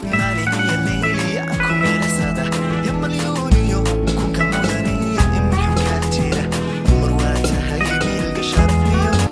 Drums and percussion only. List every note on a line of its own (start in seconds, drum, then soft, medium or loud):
3.51 kick loud
3.51 closed hi-hat medium
4.07 cross-stick medium
4.07 closed hi-hat medium
4.64 cross-stick medium
4.64 closed hi-hat medium
5.20 kick loud
5.20 closed hi-hat medium
5.76 cross-stick medium
5.76 closed hi-hat medium
6.32 cross-stick medium
6.32 closed hi-hat medium
6.88 kick medium
6.88 closed hi-hat medium
7.44 cross-stick medium
7.44 closed hi-hat medium
8.01 cross-stick medium
8.01 closed hi-hat medium
8.57 kick loud
8.57 closed hi-hat medium
9.13 cross-stick medium
9.13 closed hi-hat medium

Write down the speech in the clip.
maalihiya leyliya ku miilacsada yamalyuuniyo kunka mudane imil xunkaa jira umar waa tahay meelga sharafliyo